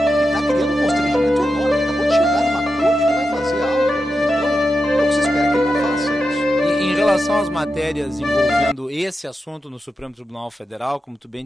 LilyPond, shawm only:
\new Staff \with { instrumentName = "Shawm" } { \time 2/4 \key d \dorian \tempo 4 = 110 r2 | r2 | r2 | b'4 d''4 |
d''4 d''8 f''8 | b'4 d''16 c''8. | d''4. r8 | r4 d''8 f''8 | }